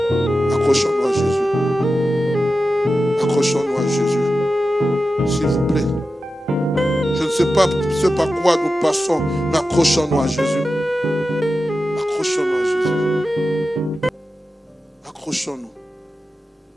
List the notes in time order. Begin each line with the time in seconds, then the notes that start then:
Already playing: A#4
0.10 F#2 C3 A#3 D#4 F4 F#4
0.27 G#4
1.05 G4
1.15 F#2 C3 F3 A#3 D#4 A#4
1.53 C3 F3 A#3 D#4 G#4
1.79 C3 F3 A#3 D#4 G#4
1.84 A#4
2.35 G#4
2.85 C3 F3 A#3 D#4 G#4 A4
3.23 C#3 F#3 B3 E4 G#4
3.40 A4
3.67 G#4
3.76 C#3 F#3 B3 E4 G#4
4.80 C#3 F#3 B3 E4 A4
5.18 C#2 C3 F3 A#3 D#4 G#4
5.42 C#2 C3 F3 A#3 D#4 A#4
6.22 G5
6.48 D3 G3 C4 F4 A#4 F5
6.74 D#2 D3 G3 C4 F4 A#4 C5
7.03 A#4
7.39 D#2 D3 G3 C4 F4 G4
7.64 D#2 D3 G3 C4 F4 G4
7.81 A4
8.07 G4
8.32 F4
8.84 G4
9.09 F4
9.18 D#2 D3 G3 C4 F4 A#4
9.72 D#2 D3 G3 C4 F4 A#4
9.85 G5
10.11 D#2 D3 G3 C4 F4 G4 D#5
10.37 D#3 G#3 C#4 F#4 A#4 C#5
10.65 B4
11.03 D#3 G#3 C#4 F#4 G#4
11.29 D#3 G#3 C#4 F#4 B4
11.42 A#4
11.70 G#4
12.22 F#4
12.85 D#3 G#3 C#4 F#4 B4
13.25 A#4
13.37 D#3 G#3 C#4 F#4 A#4
13.76 D#3 G#3 C#4 F#4 A#4
14.03 D3 G3 C4 F4 A#4 C5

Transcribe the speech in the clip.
accrochons-nous à Jésus. Accrochons-nous à Jésus. S'il vous plaît. Je ne sais pas ce par quoi nous passons, mais accrochons-nous à Jésus. Accrochons-nous à Jésus. Accrochons-nous.